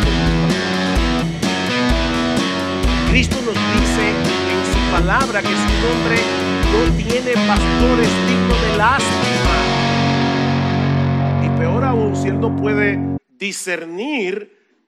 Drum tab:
CC |x-x-x-x-x-x-x-x-|x-x-x-x-x-x-x-x-|x-x-x-x-x-x-x-x-|x-x-x-x-x-x-x-x-|
SD |----o--o----o---|--o-o-------o---|----o-------o---|----o-------o---|
BD |o-o-----o-------|o-------o-o-----|o-------o-o-----|o-------o-o-----|

CC |x-x-x-x-x-x-----|x---------------|----------------|
SD |----o-------oooo|----------------|----------------|
BD |o-o-----o-------|o---------------|----------------|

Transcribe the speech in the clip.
por mis pastores. Cristo nos dice en su palabra que si un hombre no tiene pastor es digno de lástima. Y peor aún, si él no puede discernir